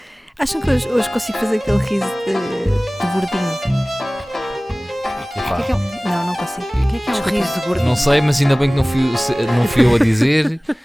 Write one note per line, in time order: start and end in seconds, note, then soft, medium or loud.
0.49 0.66 G4 medium
0.64 0.75 F1 medium
0.64 0.84 G#4 medium
0.82 1.00 C5 medium
0.99 1.17 G#3 soft
0.99 1.16 C4 soft
0.99 1.17 F4 soft
0.99 1.17 G#4 medium
0.99 1.28 F5 medium
1.26 1.36 E5 medium
1.34 1.51 G#3 medium
1.34 1.51 C4 soft
1.34 1.51 F4 soft
1.34 1.51 G#4 medium
1.34 1.62 C5 medium
1.61 1.65 C#5 medium
1.66 1.78 C2 medium
1.66 1.82 C5 medium
1.85 2.05 C5 medium
2.01 2.18 A#3 medium
2.01 2.18 C4 soft
2.01 2.18 E4 soft
2.01 2.18 G4 medium
2.01 2.29 A#4 medium
2.27 2.37 G#4 medium
2.34 2.51 A#3 medium
2.34 2.51 C4 soft
2.34 2.51 E4 medium
2.34 2.53 G4 medium
2.34 2.52 G4 medium
2.51 2.67 A#4 medium
2.66 2.77 G1 medium
2.66 2.88 B4 medium
2.87 3.02 D5 medium
3.00 3.17 B3 medium
3.00 3.17 D4 soft
3.00 3.17 F4 medium
3.00 3.18 G4 medium
3.00 3.29 G5 medium
3.28 3.50 B3 medium
3.28 3.39 F5 medium
3.33 3.50 D4 soft
3.33 3.51 F4 soft
3.33 3.50 G4 medium
3.37 3.63 D5 loud
3.62 3.77 C2 medium
3.62 3.69 F5 medium
3.71 3.86 E5 medium
3.87 4.01 E5 medium
4.00 4.18 G3 medium
4.00 4.18 C4 soft
4.00 4.18 E4 soft
4.00 4.19 G4 soft
4.04 4.27 C#5 medium
4.29 4.38 C5 medium
4.34 4.52 G3 soft
4.34 4.52 C4 soft
4.34 4.53 E4 soft
4.34 4.53 G4 medium
4.34 4.56 A#4 medium
4.55 4.72 G4 medium
4.69 4.81 F2 medium
4.69 4.90 G#4 medium
4.88 5.05 C5 medium
5.04 5.22 G#3 medium
5.04 5.22 C4 soft
5.04 5.22 F4 soft
5.04 5.23 G4 medium
5.04 5.32 G5 medium
5.31 5.48 F5 medium
5.38 5.56 G#3 medium
5.38 5.56 C4 soft
5.38 5.56 F4 medium
5.38 5.56 G4 medium
5.59 5.75 C5 medium
5.72 5.84 G2 medium
5.72 5.94 D5 medium
5.93 6.10 F5 medium
6.05 6.23 B3 soft
6.05 6.23 D4 soft
6.05 6.23 F4 soft
6.05 6.24 G4 soft
6.05 6.36 A5 medium
6.35 6.56 B3 soft
6.35 6.56 D4 soft
6.35 6.50 G5 medium
6.39 6.57 F4 soft
6.39 6.57 G4 medium
6.60 6.70 G4 medium
6.69 6.84 A4 medium
6.73 6.85 C2 medium
6.83 6.96 G4 medium
6.94 7.13 G#4 medium
7.07 7.25 A#3 medium
7.07 7.25 C4 soft
7.07 7.25 E4 soft
7.07 7.25 G4 medium
7.11 7.37 C5 medium
7.35 7.46 F5 medium
7.41 7.58 A#3 medium
7.41 7.59 C4 medium
7.41 7.59 E4 soft
7.41 7.59 G4 medium
7.45 7.64 E5 medium
7.63 7.80 C5 medium
7.74 7.86 F2 medium
7.74 8.46 F5 medium
8.10 8.27 G#3 medium
8.10 8.28 C4 soft
8.10 8.28 F4 soft
8.10 8.28 G#4 medium
8.44 8.62 G#3 medium
8.44 8.62 C4 soft
8.44 8.63 F4 medium
8.44 8.63 G#4 medium
8.64 8.83 C#4 soft
8.64 8.82 F4 medium
8.79 8.90 F2 medium
8.79 9.00 C4 medium
8.79 9.00 G4 medium
8.98 9.17 F4 soft
8.98 9.16 G#4 medium
9.14 9.32 G#3 soft
9.14 9.32 C4 soft
9.14 9.32 F4 soft
9.14 9.32 G#4 medium
9.14 9.41 G#4 soft
9.14 9.43 C#5 medium
9.41 9.51 G#4 soft
9.41 9.51 C5 medium
9.48 9.65 G#3 soft
9.48 9.66 C4 medium
9.48 9.66 F4 soft
9.48 9.55 F4 soft
9.48 9.62 G4 medium
9.48 9.66 G#4 medium
9.48 9.53 G#4 medium
9.53 9.63 E4 soft
9.60 9.75 F4 medium
9.60 9.74 G#4 medium
9.73 9.83 G#4 soft
9.73 9.82 C5 medium
9.80 9.93 C2 medium
9.80 9.93 G4 medium
9.80 9.93 A#4 medium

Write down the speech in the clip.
Acham que hoje, hoje consigo fazer aquele riso de, de gordinho? Epá, que é que é um, Não, não consigo. o que é, que é um Desculpem. riso de gordinho? Não sei, mas ainda bem que não fui, não fui eu a dizer